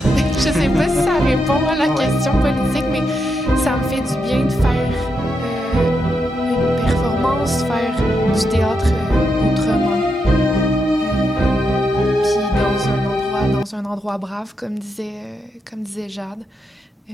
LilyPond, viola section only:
\new Staff \with { instrumentName = "Viola section" } { \time 4/4 \key c \phrygian \tempo 4 = 106 << { ees''1~ | ees''1 | e''1~ | e''1 |
ees''1~ | ees''1 | } \\ { c''8 g'8 ees'8 r8 c''8 g'8 r8 g'8 | c''8 g'8 ees'8 r8 c''8 g'8 r8 g'8 | b'8 g'8 e'8 r8 b'8 g'8 r8 g'8 | b'8 g'8 e'8 r8 b'8 g'8 r8 g'8 |
c''8 g'8 ees'8 r8 c''8 g'8 r8 g'8 | c''8 g'8 ees'8 r8 c''8 g'8 r8 g'8 | } >> }